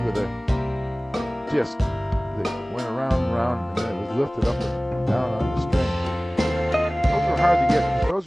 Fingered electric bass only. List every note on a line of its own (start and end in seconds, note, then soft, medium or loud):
0.00 0.38 A#1 medium
0.48 1.41 C2 medium
1.80 2.72 G1 medium
3.11 4.03 F2 medium
4.42 5.34 C2 medium
5.73 6.37 F2 medium
6.38 7.02 D#2 medium
7.05 7.68 D2 medium
7.69 8.00 C2 loud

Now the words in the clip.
with a a disc that went around and around, and then it was lifted up and down on the strings. Those were hard to get because those